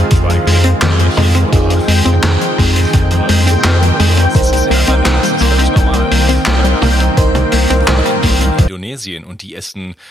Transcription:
Already playing: D#3 G#3 C4 D#4 F4 G#4
0.10 F2 D#3, kick, closed hi-hat
0.29 F3, closed hi-hat
0.47 F2 G#3, open hi-hat
0.64 C4, closed hi-hat
0.82 F2 D#3, snare, clap, closed hi-hat
0.99 F3, closed hi-hat
1.17 F2 G#3, open hi-hat, mid tom
1.34 C4, closed hi-hat
1.52 F2 D#3 D#4 F4 G#4 G5, kick, closed hi-hat
1.70 F3, closed hi-hat
1.88 F2 G#3, open hi-hat
2.05 F2 C4 D#4 F4 G#4, closed hi-hat
2.23 F2 D#3, snare, clap, closed hi-hat, mid tom
2.41 F3, closed hi-hat
2.58 F2 G#3, kick, open hi-hat
2.76 C4, closed hi-hat
2.93 F2 D#3, kick, closed hi-hat
3.11 F3, closed hi-hat
3.29 F2 G#3, open hi-hat
3.47 C4, closed hi-hat
3.64 F2 D#3, snare, clap, closed hi-hat
3.82 F3, closed hi-hat
3.99 F2 G#3, open hi-hat
4.17 C4, closed hi-hat
4.35 C2 D#3 A#3 D#4 A#4 C5, kick, closed hi-hat
4.52 G3, closed hi-hat
4.70 C2 A#3, open hi-hat
4.87 C2 C4 D#4 A#4 C5, closed hi-hat
5.05 C2 D#3, snare, clap, closed hi-hat, mid tom
5.23 G3, closed hi-hat
5.41 C2 A#3, open hi-hat
5.58 C4, closed hi-hat
5.76 C2 D#3, kick, closed hi-hat
5.93 G3, closed hi-hat
6.11 C2 A#3, open hi-hat
6.29 C4, closed hi-hat
6.45 C2 D#3, snare, clap, closed hi-hat
6.64 G3, closed hi-hat
6.82 C2 A#3, open hi-hat, mid tom
6.99 C4, closed hi-hat
7.17 C2 D#3 D#4 A#4 C5, kick, closed hi-hat
7.35 G3, closed hi-hat, mid tom
7.52 C2 A#3, open hi-hat
7.70 C2 C4 D#4 A#4 C5, closed hi-hat
7.88 C2 D#3, snare, clap, closed hi-hat, mid tom
8.05 G3, closed hi-hat
8.23 C2 A#3, kick, open hi-hat
8.41 C4, closed hi-hat
8.58 C2 D#3, kick, closed hi-hat

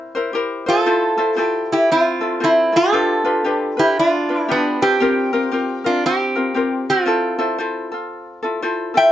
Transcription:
Already playing: C4 E4 A#4 C5
0.15 E4 A#4 C5
0.33 E4 G4 A#4 C5
0.66 E4 F4 A4 A#4 C5
0.86 E4 F4 A4 C5
1.18 E4 F4 A4 C5
1.37 E4 F4 A4 C5
1.43 G4
1.72 E4 G4
1.92 C4 F4
2.21 E4 F4 A4
2.40 C4 E4 F4 A4 C5
2.44 E4
2.72 E4 F4 A4
2.77 A4
2.93 D4 F4 G4 B4
3.25 D4 F4 G4 B4
3.44 D4 F4 G4 B4
3.77 D4 E4 F4 G4 B4
3.99 D4 F4
4.29 D4 F4 B4
4.37 E4
4.49 B3 D4 F4 G4 B4
4.81 C4 D4 F4 G4 B4
5.00 C4 F4 G4 A#4
5.33 C4 F4 G4 A#4
5.52 C4 F4 G4 A#4
5.84 C4 D4 F4 A#4
6.06 C4 G4
6.35 C4 F4 A#4
6.54 C4 F4 G4 A#4
6.90 C4 F4
7.06 E4 F4 A4 C5
7.39 E4 F4 A4 C5
7.58 E4 F4 A4 C5
7.92 F4 A4
8.43 E4 F4 A4
8.62 E4 F4 A4 C5
8.94 E4 F4 A4 E5 G5

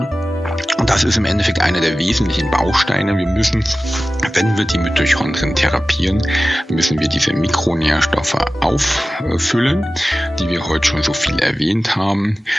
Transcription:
Already playing: E5
0.11 E2 D4 E4 G4 B4 D5
0.69 E5
0.83 B1
0.97 E2
1.26 E5
1.54 D4 E4 G4 B4
1.69 D5
2.11 C2 C4 E4 G4 B4
2.40 A5
2.69 G5
2.97 E5
3.12 G2
3.26 C2 E5
3.83 C4 E4 G4 B4
4.40 C4 E4 G4 B4 G5
4.68 D2 C4 D4 F#4 A4 E5
4.98 D5
5.40 A1
5.54 D2 C5
5.69 D5
6.11 C4 D4 F#4 A4
6.68 C4 D4 F#4 A4
6.97 E2 D4 E4 G4 E5
7.26 D5
7.40 E2
7.82 D2 D4 E4 G4 D5
8.40 B1 B4
8.54 D4 E4 G4 B4
8.69 D5
8.97 E5
9.25 E2 D4 E4 F#4
9.55 D5
9.69 E2
9.83 F#5
10.11 D2 D4 E4 A4 E5
10.40 D5
10.69 D2 D5
10.83 D4 E4 G4
10.97 D5
11.26 C2 C4 E4 B4 E5

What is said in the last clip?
Und das ist im Endeffekt einer der wesentlichen Bausteine. Wir müssen, wenn wir die Mitochondrien therapieren, müssen wir diese Mikronährstoffe auffüllen, die wir heute schon so viel erwähnt haben.